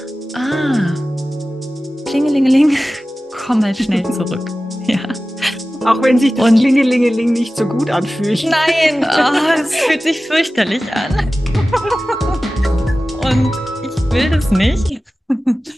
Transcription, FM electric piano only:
Already playing: A3 E4 G#4 B4 C#5
0.52 D3 E4 F#4 A4 C#5
2.06 C#4 F#4 G#4 B4
4.04 F#3 E4 G#4 A4 C#5
5.81 A3 E4 G#4 B4 C#5
7.58 D3 E4 F#4 A4 C#5
9.12 C#4 F#4 G#4 B4
12.21 E4 G#4 A4 C#5
12.65 E4 G#4 B4 C#5
14.11 E4 G#4 B4 C#5

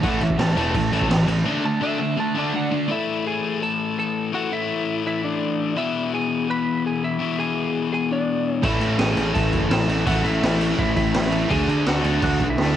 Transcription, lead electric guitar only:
0.04 F#5
0.23 E5
0.40 A5
0.58 A5
1.65 A5
1.83 E5
2.20 A5
2.38 D4 D5 A5
2.56 F#5
2.91 E4 E5
3.27 G#4 G#5
3.63 A4 A5
3.99 A4 A5
4.34 F#4 F#5
4.52 E4 E5
5.07 E4 E5
5.24 D4 D5
5.77 E4 E5
6.14 G#4 G#5
6.50 B4 B5
6.86 G#4 G#5
7.04 E4 E5
7.39 G#4 G#5
7.93 G#4 G#5
8.11 D4 D5
8.51 C#5
8.64 E4 E5
8.99 G#4 G#5
9.34 A4 A5
9.70 A4 A5
10.06 F#4 F#5
10.24 E4 E5
10.79 E4 E5
10.96 E4 E5
11.51 G#4 G#5
11.87 F#4 F#5
12.23 F#4 F#5
12.50 E4 E5

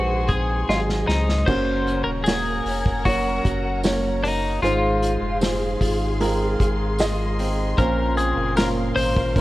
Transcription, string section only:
Already playing: G#4 G#5 C6
1.47 A#4 F#5 A#5
4.64 G#4 F5 C6
7.79 A#4 F5

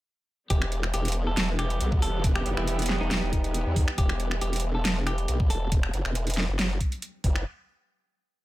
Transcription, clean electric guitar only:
0.50 G4
0.94 G4
1.27 A4
1.59 G4
2.02 A4
2.35 G4
2.57 E4
3.01 D#4
3.98 G4
4.42 G4
4.75 A4
5.07 G4
5.50 A4

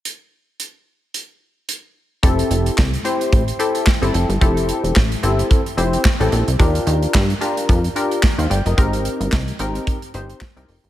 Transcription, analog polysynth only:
2.23 C4 E4 G4 A4
3.05 C4 E4 G4 C5
3.59 C4 E4 G4 A4
4.02 C4 E4 G4 A4
4.41 C4 E4 G4 A4
5.23 C4 E4 G4 A4
5.77 C4 E4 G4 C5
6.20 C4 E4 G4 A4
6.59 D4 F4 G4 A#4
7.41 D4 F4 G4 A#4
7.95 D4 F4 G4 A#4
8.39 C5 F5
8.51 D5 G5
8.66 A#4 D#5
8.77 C4 D#4 G4 A#4
9.59 C4 D#4 G4 A#4
10.14 C4 D#4 G4 C5
10.56 C4 D#4 G4 A#4

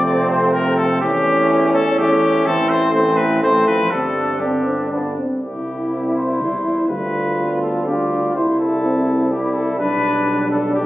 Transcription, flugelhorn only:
Already playing: C4
1.04 C#4
2.00 C#4
2.47 C4
2.95 C4
3.43 C4
3.92 D4
4.42 D4
4.93 D4
5.42 E4
6.90 F4
7.87 F4
8.36 E4
9.33 E4
9.79 D4
10.76 D4

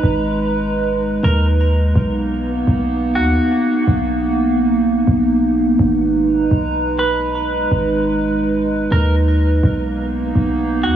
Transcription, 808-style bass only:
0.03 G#1
1.23 D#2
1.95 B1
2.67 B1
3.15 D#2
3.87 B1
5.07 B1
5.79 G#1
6.51 B1
7.71 G#1
8.91 D#2
9.63 B1
10.35 B1
10.83 D#2

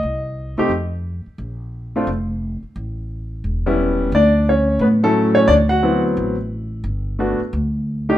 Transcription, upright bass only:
0.03 C2
0.57 C3
0.69 F2
1.26 muted upright bass stroke
1.38 A#1
2.07 F1
2.63 muted upright bass stroke
2.76 A1
3.44 E1
4.12 D2
4.79 A2
5.48 D2
6.17 A1
6.84 G1
7.40 muted upright bass stroke
7.53 D2

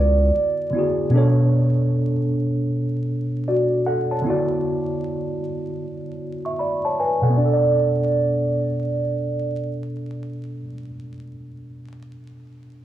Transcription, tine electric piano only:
Already playing: E4 F#4
0.71 D3 B3
0.75 E4 F#4 G#4
1.10 B2 B3
1.14 D4 A4 C#5
3.48 F#4 D5
3.87 A4 F#5
4.11 C#5 A5
4.22 D3 B3
4.26 E4 F#4
4.30 D5
6.45 E5 C#6
6.59 D5 B5
6.85 C#5 A5
6.99 B4 G#5
7.21 B2 A4 F#5
7.29 B3
7.37 D4
7.45 A4
7.53 D5

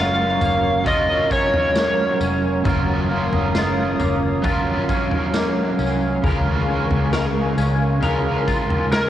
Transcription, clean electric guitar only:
Already playing: F#3 A#3 F4
0.42 A#3
0.86 F4
1.31 C#4
1.76 A#3
2.21 C#4
2.65 F#3 F4
3.10 A#3
3.55 F4
4.00 A#3
4.44 F4
4.89 C#4
5.34 A#3
5.79 C#4
6.24 C#3 A#4
6.68 C#4
7.13 A#4
7.58 C#4
8.03 A#4
8.47 F4
8.92 C#4

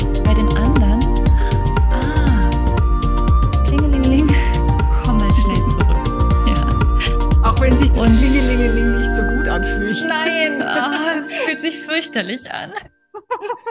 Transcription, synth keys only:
Already playing: D4 F4 A#4
0.25 D4 F4 A#4
1.91 D4 F4 C5
2.27 D4 F4 A#4
3.93 D4 F4 C5
4.29 D4 F4 A#4
5.95 D4 F4 C5
6.31 D4 F4 A#4
7.71 D4 F4 A#4
8.07 D4 F4 A#4

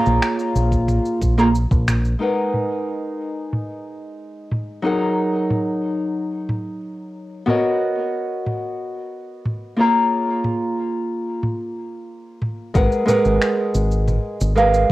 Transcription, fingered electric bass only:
0.07 A#1
0.56 A#1
1.21 A#1
1.71 A#1
12.75 G#1
13.25 G#1
13.74 G#1
14.41 G#1

